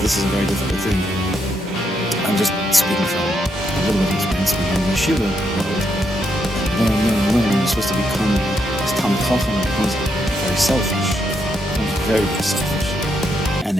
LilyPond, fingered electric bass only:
\new Staff \with { instrumentName = "Fingered electric bass" } { \clef bass \time 4/4 \key g \minor \tempo 4 = 141 c,4. g,8 fis,4 c,8 r8 | r1 | g,,8 g,,8 g,,8 g,8 g,,8 g,,8 g,,8 d,8 | g,,4 g,8 g,,8 g,,8 g,,8 g,,8 bes,,8 |
c,8 c,8 c,8 c8 c,8 c,8 c,8 g,8 | c,4 c8 c,8 c,8 c,8 c,8 fis,,8 | g,,8 g,,8 g,,8 g,8 g,,8 g,,8 g,,8 d,8 | g,,4 g,8 g,,8 g,,8 g,,8 g,,8 g,,8 | }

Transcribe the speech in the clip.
this is a very difficult thing. I'm just speaking from a little bit of experience. When you're in the yeshiva world, and learn, learn, learn, and you're supposed to become this Talmud Chacham, it becomes very selfish. It becomes very, very selfish. And